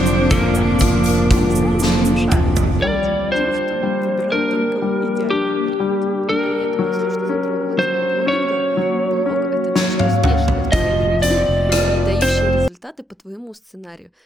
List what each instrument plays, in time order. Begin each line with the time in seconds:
Already playing: fingered electric bass F1, cello section D3 D4, ambient pad D3 F3 A#3 C4 F4, grand piano F3, lead electric guitar C4 C5
0.06 shaker
0.30 grand piano F3, lead electric guitar A#3 A#4, kick, closed hi-hat, shaker
0.55 shaker
0.79 grand piano F3, kick, closed hi-hat, shaker
1.04 closed hi-hat, shaker
1.31 grand piano F3, kick, closed hi-hat
1.55 lead electric guitar A4, shaker
1.79 grand piano F3, snare, shaker
2.05 shaker
2.31 fingered electric bass F1, grand piano F3, mid tom, shaker
2.56 floor tom, shaker
2.82 grand piano G3, ambient pad A#3 D4 G4, lead electric guitar D5
3.32 grand piano D4, lead electric guitar C5
3.83 grand piano G3
4.32 grand piano D4, lead electric guitar A#4
4.82 grand piano G3
5.30 grand piano D4, lead electric guitar G4
5.80 grand piano G3
6.28 grand piano D4, lead electric guitar A#4
6.78 grand piano F#3, ambient pad A#3 C#4 F#4
7.29 grand piano C#4
7.77 grand piano F#3, lead electric guitar C5
8.26 grand piano C#4, lead electric guitar C#5
8.77 grand piano F#3
9.26 grand piano C#4
9.75 grand piano F#3 C#5, snare
9.99 grand piano F5, high tom
10.24 grand piano C#4 F#5, mid tom
10.48 floor tom
10.72 fingered electric bass F1, grand piano F3, ambient pad A3 C4 F4, lead electric guitar D#5, kick, closed hi-hat
11.22 grand piano C4, lead electric guitar D5, closed hi-hat
11.48 fingered electric bass F1
11.72 grand piano F3, cross-stick, closed hi-hat
12.21 grand piano C4, lead electric guitar C5, closed hi-hat